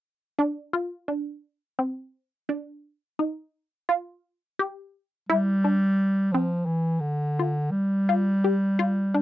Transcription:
0.39 synth arpeggio sound D4
0.73 synth arpeggio sound F4
1.08 synth arpeggio sound D4
1.79 synth arpeggio sound C4
2.49 synth arpeggio sound D4
3.19 synth arpeggio sound D#4
3.89 synth arpeggio sound F4
4.59 synth arpeggio sound G4
5.29 bass clarinet G3, synth arpeggio sound E4
5.64 synth arpeggio sound D4
6.32 bass clarinet F3, synth arpeggio sound C4
6.66 bass clarinet E3
7.00 bass clarinet D3
7.39 synth arpeggio sound F4
7.71 bass clarinet G3
8.09 synth arpeggio sound F4
8.44 synth arpeggio sound G4
8.79 synth arpeggio sound F4
9.14 synth arpeggio sound D4

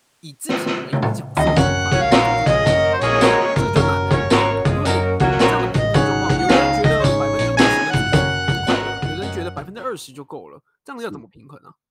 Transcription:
0.49 snare
0.66 snare
0.93 high tom
1.02 mid tom
1.37 harmonica D#5, floor tom
1.47 floor tom
1.56 fingered electric bass F#1, upright piano C#4 F#4 A#4 C#5, harmonica F#5, kick, closed hi-hat, tambourine
1.92 horn section C#4 F#4 A#4 C#5, kick, closed hi-hat
2.01 fingered electric bass C#2, harmonica F5
2.11 fingered electric bass A#1, horn section A#3 C#4 F#4 A#4, upright piano C#4 F#4 A#4 B4, clean electric guitar F#4 A#4 C#5, snare, closed hi-hat, tambourine
2.20 upright piano C#5
2.46 fingered electric bass A#1, horn section G#3 C#4 F4 G#4, harmonica D#5, kick, closed hi-hat
2.65 fingered electric bass F#1, horn section A#3 C#4 F#4 A#4, upright piano C#4 F#4 A#4 D#5, kick, closed hi-hat, tambourine
2.93 harmonica C5
3.01 fingered electric bass A#1, horn section G#3 A#3 C#4 G#4, harmonica C#5, closed hi-hat
3.12 snare
3.21 upright piano C#4 F#4 A#4 D#5, clean electric guitar F#4 A#4 C#5, snare, closed hi-hat, tambourine
3.40 snare
3.55 fingered electric bass G#1, harmonica A#4, kick, closed hi-hat
3.66 fingered electric bass G1
3.75 fingered electric bass F#1, upright piano C#4 F#4 A#4 C#5, harmonica A#4, kick, closed hi-hat, tambourine
4.10 horn section C#4 F#4 A#4 C#5, harmonica C#5, kick, closed hi-hat
4.21 fingered electric bass F#1
4.30 fingered electric bass G#1, horn section A#3 C#4 F#4 A#4, upright piano C#4 F#4 A#4 C#5, clean electric guitar F#4 A#4 C#5, snare, closed hi-hat, tambourine
4.65 fingered electric bass F#1, horn section G#3 C#4 F4 G#4, kick, closed hi-hat
4.84 fingered electric bass F#2, horn section A#3 C#4 F#4 A#4, upright piano C#4 F#4 A#4 D#5, closed hi-hat, tambourine
5.19 fingered electric bass C#2, horn section F#3 A#3 C#4 F#4, kick, closed hi-hat
5.31 snare
5.39 fingered electric bass A#1, upright piano C#4 F#4 A#4 C#5, clean electric guitar F#4 A#4 C#5, snare, closed hi-hat, tambourine
5.58 snare
5.74 fingered electric bass A1, harmonica D#5, kick, closed hi-hat
5.94 fingered electric bass G#1, upright piano C#4 D#4 G#4 C#5, harmonica F#5, kick, closed hi-hat, tambourine
6.29 kick, closed hi-hat
6.38 fingered electric bass D#2, harmonica F#5
6.49 fingered electric bass C#2, upright piano C#4 D#4 G#4 C#5, clean electric guitar D#4 G#4 C#5, harmonica F5, snare, closed hi-hat, tambourine
6.83 fingered electric bass C#2, harmonica D#5, kick, closed hi-hat
6.99 upright piano C#4, harmonica C5 C#5
7.04 fingered electric bass G#1, upright piano D#4 G#4 C#5, kick, closed hi-hat, tambourine
7.39 fingered electric bass A#1, closed hi-hat
7.57 upright piano C#4 D#4 G#4 C#5, clean electric guitar D#4 G#4 C#5, harmonica G#5, snare, closed hi-hat, tambourine
7.77 snare
7.91 fingered electric bass G#1, harmonica F#5, kick, closed hi-hat
8.04 fingered electric bass G1
8.12 fingered electric bass F#1, upright piano C#4 F#4 A#4 C#5, kick, closed hi-hat, tambourine
8.48 kick, closed hi-hat
8.58 fingered electric bass F#1
8.67 fingered electric bass G#1, upright piano C#4 F#4 A#4 D#5, clean electric guitar F#4 A#4 C#5, snare, closed hi-hat, tambourine
9.02 fingered electric bass F#1, kick, closed hi-hat
9.21 fingered electric bass F#2, upright piano C#4 F#4 A#4 D#5, closed hi-hat, tambourine
9.57 fingered electric bass C#2, kick, closed hi-hat
9.76 fingered electric bass G#1, upright piano C#4 F#4 A#4 C#5, clean electric guitar F#4 A#4 C#5, snare, tambourine
9.95 mid tom
10.11 fingered electric bass G1, snare

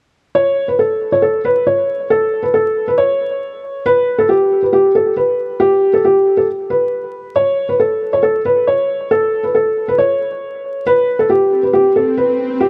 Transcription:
0.35 felt piano C#5
0.68 felt piano B4
0.79 felt piano A4
1.12 felt piano C#5
1.22 felt piano A4
1.45 felt piano B4
1.67 felt piano C#5
2.10 felt piano A4
2.43 felt piano B4
2.54 felt piano A4
2.88 felt piano B4
2.98 felt piano C#5
3.86 felt piano B4
4.18 felt piano A4
4.29 felt piano G4
4.62 felt piano B4
4.73 felt piano G4
4.95 felt piano A4
5.17 felt piano B4
5.60 felt piano G4
5.93 felt piano A4
6.05 felt piano G4
6.37 felt piano A4
6.70 felt piano B4
7.36 felt piano C#5
7.69 felt piano B4
7.80 felt piano A4
8.13 felt piano C#5
8.23 felt piano A4
8.45 felt piano B4
8.67 felt piano C#5
9.11 felt piano A4
9.43 felt piano B4
9.55 felt piano A4
9.88 felt piano B4
9.98 felt piano C#5
10.86 felt piano B4, swell
11.19 felt piano A4
11.30 felt piano G4
11.63 felt piano B4
11.73 felt piano G4
11.96 felt piano A4
12.17 felt piano B4
12.61 felt piano G4

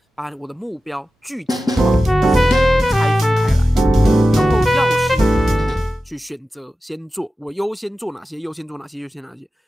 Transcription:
1.49 snare
1.67 snare
1.76 upright bass A1, grand piano F#3 B3 E4 A4 C5, open hi-hat
1.94 kick
2.05 upright bass G1, trumpet F#4, closed hi-hat
2.22 grand piano D3 G3 C4 F#4 A4, open hi-hat
2.34 upright bass E1, trumpet B4, open hi-hat
2.51 trumpet C5, snare, ride
2.79 upright bass E2, trumpet B4, open hi-hat
2.91 upright bass A1, trumpet G4, open hi-hat
3.19 trumpet A4, closed hi-hat
3.36 open hi-hat
3.48 upright bass E1, open hi-hat
3.75 grand piano D3 G3 C4 F#4 A4, closed hi-hat
3.85 upright bass G1
3.93 upright bass G#1, open hi-hat
4.04 upright bass A1, grand piano E3 A3 D4 G4 B4, open hi-hat
4.33 upright bass G1, trumpet F#4, snare, closed hi-hat
4.50 kick, open hi-hat
4.60 upright bass E1, open hi-hat
4.66 trumpet B4
4.91 closed hi-hat
5.08 trumpet C5, open hi-hat
5.18 upright bass A1, grand piano E3 A3 D4 G4 B4, trumpet A4, open hi-hat
5.36 kick
5.47 upright bass G1, closed hi-hat
5.57 snare
5.67 snare
5.75 upright bass E1, open hi-hat
6.22 snare

